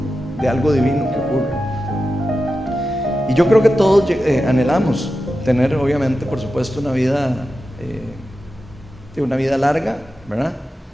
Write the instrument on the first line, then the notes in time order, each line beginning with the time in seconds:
grand piano
Already playing: C5
0.04 D#3 G#3 C4
0.39 G1 G5
0.77 D#3 A#3 C#4 F5
1.05 D#5
1.13 D#3 A#3 C#4 C#5
1.22 D#5
1.27 C#5
1.52 G#1 G#5
1.88 D#3 G#3 C4 G5
2.20 F5
2.29 D#3 G#3 C4 D#5
2.47 G5
2.66 C#2 F5
3.04 C#3 G#3 C#4 D#5
3.36 C#5
3.45 C#2 C#3 G#3 C#4 E5
3.84 D#2 D#5
4.29 D#3 G3 C#4 C#5
4.65 C5
4.76 D#3 G3 C#4 A#4
5.27 G#1 D#2 C5
6.24 G#4 C5 D#5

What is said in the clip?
de algo divino que ocurra. Y yo creo que todos eh, anhelamos tener, obviamente, por supuesto, una vida, una vida larga, ¿verdad?